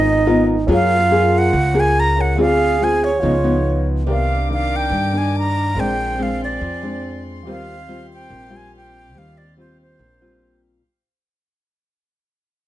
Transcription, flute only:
0, 0, Header, 1, 2, 480
1, 0, Start_track
1, 0, Key_signature, -3, "major"
1, 0, Tempo, 422833
1, 781, Time_signature, 4, 2, 24, 8
1, 14388, End_track
2, 0, Start_track
2, 0, Title_t, "Flute"
2, 0, Program_c, 0, 73
2, 0, Note_on_c, 0, 75, 93
2, 528, Note_off_c, 0, 75, 0
2, 833, Note_on_c, 0, 77, 98
2, 1570, Note_on_c, 0, 78, 95
2, 1587, Note_off_c, 0, 77, 0
2, 2042, Note_on_c, 0, 80, 90
2, 2059, Note_off_c, 0, 78, 0
2, 2268, Note_on_c, 0, 82, 99
2, 2285, Note_off_c, 0, 80, 0
2, 2507, Note_on_c, 0, 78, 87
2, 2524, Note_off_c, 0, 82, 0
2, 2724, Note_off_c, 0, 78, 0
2, 2744, Note_on_c, 0, 77, 96
2, 3221, Note_on_c, 0, 80, 93
2, 3238, Note_off_c, 0, 77, 0
2, 3450, Note_on_c, 0, 73, 82
2, 3467, Note_off_c, 0, 80, 0
2, 4397, Note_off_c, 0, 73, 0
2, 4666, Note_on_c, 0, 77, 85
2, 5093, Note_off_c, 0, 77, 0
2, 5147, Note_on_c, 0, 77, 84
2, 5404, Note_on_c, 0, 79, 93
2, 5421, Note_off_c, 0, 77, 0
2, 5878, Note_on_c, 0, 80, 86
2, 5895, Note_off_c, 0, 79, 0
2, 6091, Note_off_c, 0, 80, 0
2, 6114, Note_on_c, 0, 82, 92
2, 6583, Note_on_c, 0, 79, 98
2, 6600, Note_off_c, 0, 82, 0
2, 7069, Note_on_c, 0, 77, 87
2, 7086, Note_off_c, 0, 79, 0
2, 7286, Note_off_c, 0, 77, 0
2, 7312, Note_on_c, 0, 74, 86
2, 8202, Note_off_c, 0, 74, 0
2, 8513, Note_on_c, 0, 77, 90
2, 9163, Note_off_c, 0, 77, 0
2, 9237, Note_on_c, 0, 79, 89
2, 9723, Note_on_c, 0, 80, 89
2, 9740, Note_off_c, 0, 79, 0
2, 9933, Note_off_c, 0, 80, 0
2, 9951, Note_on_c, 0, 79, 85
2, 10424, Note_on_c, 0, 77, 85
2, 10441, Note_off_c, 0, 79, 0
2, 10644, Note_on_c, 0, 74, 76
2, 10661, Note_off_c, 0, 77, 0
2, 10873, Note_off_c, 0, 74, 0
2, 10890, Note_on_c, 0, 72, 74
2, 11100, Note_off_c, 0, 72, 0
2, 11149, Note_on_c, 0, 72, 71
2, 12039, Note_off_c, 0, 72, 0
2, 14388, End_track
0, 0, End_of_file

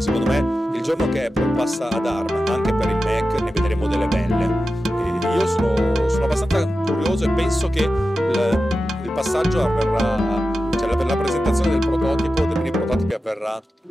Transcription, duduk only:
0, 0, Header, 1, 2, 480
1, 0, Start_track
1, 0, Tempo, 367197
1, 99, Time_signature, 4, 2, 24, 8
1, 17136, End_track
2, 0, Start_track
2, 0, Title_t, "Duduk"
2, 0, Program_c, 0, 69
2, 88, Note_on_c, 0, 64, 97
2, 1485, Note_off_c, 0, 64, 0
2, 1789, Note_on_c, 0, 62, 83
2, 2233, Note_off_c, 0, 62, 0
2, 2515, Note_on_c, 0, 64, 82
2, 2957, Note_off_c, 0, 64, 0
2, 2998, Note_on_c, 0, 67, 91
2, 3483, Note_on_c, 0, 69, 86
2, 3503, Note_off_c, 0, 67, 0
2, 3956, Note_off_c, 0, 69, 0
2, 3962, Note_on_c, 0, 69, 91
2, 4402, Note_off_c, 0, 69, 0
2, 4441, Note_on_c, 0, 65, 83
2, 4546, Note_off_c, 0, 65, 0
2, 4682, Note_on_c, 0, 65, 77
2, 4787, Note_off_c, 0, 65, 0
2, 4926, Note_on_c, 0, 62, 82
2, 5365, Note_off_c, 0, 62, 0
2, 5645, Note_on_c, 0, 64, 91
2, 6085, Note_off_c, 0, 64, 0
2, 6366, Note_on_c, 0, 65, 84
2, 6805, Note_off_c, 0, 65, 0
2, 6840, Note_on_c, 0, 69, 96
2, 7282, Note_off_c, 0, 69, 0
2, 7325, Note_on_c, 0, 70, 91
2, 7765, Note_off_c, 0, 70, 0
2, 7807, Note_on_c, 0, 70, 102
2, 8245, Note_off_c, 0, 70, 0
2, 8292, Note_on_c, 0, 67, 93
2, 8395, Note_off_c, 0, 67, 0
2, 8522, Note_on_c, 0, 67, 86
2, 8627, Note_off_c, 0, 67, 0
2, 8763, Note_on_c, 0, 64, 89
2, 9203, Note_off_c, 0, 64, 0
2, 9473, Note_on_c, 0, 65, 91
2, 9917, Note_off_c, 0, 65, 0
2, 10190, Note_on_c, 0, 67, 97
2, 10635, Note_off_c, 0, 67, 0
2, 10679, Note_on_c, 0, 70, 106
2, 11157, Note_on_c, 0, 72, 92
2, 11176, Note_off_c, 0, 70, 0
2, 11392, Note_off_c, 0, 72, 0
2, 12113, Note_on_c, 0, 66, 90
2, 12555, Note_off_c, 0, 66, 0
2, 12590, Note_on_c, 0, 69, 101
2, 13033, Note_off_c, 0, 69, 0
2, 13067, Note_on_c, 0, 72, 97
2, 13289, Note_off_c, 0, 72, 0
2, 13310, Note_on_c, 0, 64, 93
2, 13976, Note_off_c, 0, 64, 0
2, 14037, Note_on_c, 0, 65, 95
2, 14476, Note_off_c, 0, 65, 0
2, 14508, Note_on_c, 0, 67, 91
2, 14753, Note_on_c, 0, 65, 102
2, 14773, Note_off_c, 0, 67, 0
2, 15221, Note_off_c, 0, 65, 0
2, 15229, Note_on_c, 0, 64, 90
2, 16849, Note_off_c, 0, 64, 0
2, 17136, End_track
0, 0, End_of_file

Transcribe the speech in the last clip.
secondo me il giorno che Apple passa ad ARM anche per il Mac ne vedremo delle belle. E io sono, sono, abbastanza curioso e penso che il, il passaggio avverrà, cioè la, la, presentazione del prototipo, dei primi prototipi avverrà,